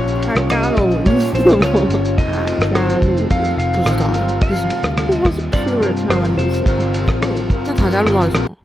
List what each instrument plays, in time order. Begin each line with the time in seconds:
Already playing: picked electric bass A#1, clean electric guitar A#2 G3 C#4 F4 A#4, analog synth pad A#3 C#4 G4, electric slide guitar C#5
0.08 shaker
0.22 ride, shaker
0.35 picked electric bass C2, cross-stick, shaker
0.50 electric slide guitar D#5, cross-stick, ride, shaker
0.63 shaker
0.77 picked electric bass A#1, clean electric guitar G3 C#4 F4, kick, cross-stick, ride, shaker
0.91 shaker
1.05 clean electric guitar A#2 G3 C#4 F4, picked electric bass A#2, electric slide guitar C#5, kick, ride, shaker
1.20 shaker
1.33 picked electric bass A#1, electric slide guitar C5, ride, shaker
1.49 shaker
1.60 picked electric bass C#2, clean electric guitar A#2 G3 C#4 F4, electric slide guitar C#5, cross-stick, ride, shaker
1.76 shaker
1.89 picked electric bass G1, ride, shaker
2.05 shaker
2.17 picked electric bass F1, analog synth pad D#3 A3 F4, clean electric guitar F3 C4 D#4 A4, electric slide guitar D#5, kick, ride, shaker
2.33 shaker
2.47 ride, shaker
2.59 picked electric bass G1, cross-stick, shaker
2.75 electric slide guitar C5, cross-stick, ride, shaker
2.90 shaker
3.00 picked electric bass F1, clean electric guitar C4 D#4 A4, kick, ride, shaker
3.17 shaker
3.29 picked electric bass F2, clean electric guitar F3 C4 D#4 A4, electric slide guitar F5, kick, ride, shaker
3.44 shaker
3.57 picked electric bass F1, electric slide guitar F5, ride, shaker
3.73 shaker
3.85 picked electric bass A1, clean electric guitar F3 C4 D#4 A4, cross-stick, ride, shaker
4.00 shaker
4.13 picked electric bass G1, analog synth pad C3 G3, clean electric guitar F4 A#4, ride, shaker
4.17 clean electric guitar G3 C4
4.28 shaker
4.41 electric slide guitar F5, kick, ride, shaker
4.56 shaker
4.70 ride, shaker
4.83 picked electric bass D2, cross-stick, shaker
4.97 cross-stick, ride, shaker
5.12 shaker
5.18 electric slide guitar D#5
5.25 picked electric bass D#2, kick, cross-stick, ride, shaker
5.39 shaker
5.53 picked electric bass G2, clean electric guitar G3 C4 F4 A#4, electric slide guitar D5, kick, ride, shaker
5.67 shaker
5.81 picked electric bass G2, electric slide guitar A#4, ride, shaker
5.97 shaker
6.09 picked electric bass G1, clean electric guitar G3 C4 F4 A#4, electric slide guitar C5, cross-stick, ride, shaker
6.24 shaker
6.37 picked electric bass F1, electric slide guitar C5, ride, shaker
6.54 shaker
6.66 picked electric bass G1, clean electric guitar G3 C4 F4 A#4, kick, ride, shaker
6.80 shaker
6.94 ride, shaker
7.07 picked electric bass A1, kick, cross-stick, shaker
7.22 cross-stick, ride, shaker
7.36 shaker
7.50 picked electric bass G1, clean electric guitar C4 F4 A#4, kick, ride, shaker
7.65 shaker
7.78 picked electric bass G2, clean electric guitar G3 C4 F4 A#4, kick, ride, shaker
7.92 shaker
8.05 picked electric bass G1, cross-stick, ride, shaker
8.21 shaker
8.33 picked electric bass A#1, clean electric guitar G3 C4 F4 A#4, cross-stick, ride, shaker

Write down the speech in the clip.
塔加罗文是什么？塔加路文，不知道哎，这是什么？但是它是 pure Taiwanese 哎，酷，那塔加路到底什么？